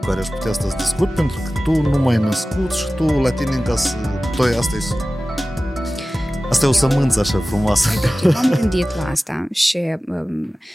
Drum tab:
CC |----------------|----------------|----------------|x---------------|
HH |x-x-x---x-x-x-o-|x-x-x---x-x-x-x-|x-x-x---x-x-x-o-|--x-x---x-x-x-x-|
SD |--------o-------|--------o-------|--------o---oooo|--------o-------|
BD |o-----o---o-o---|o--o------o-----|o-----o---o-o---|o--o------o-----|

CC |----------------|----------------|
HH |x-x-x---x-x-x-o-|x-x-x---x-x-x-x-|
SD |--------o-------|--------o-------|
BD |o-----o---o-o---|o--o------o-----|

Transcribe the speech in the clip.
care aș putea să discut, pentru că tu nu mai ai născut și tu la tine ca să, toi asta e sub. Asta e o eu, sămânță așa frumoasă. Eu m-am gândit la asta și um,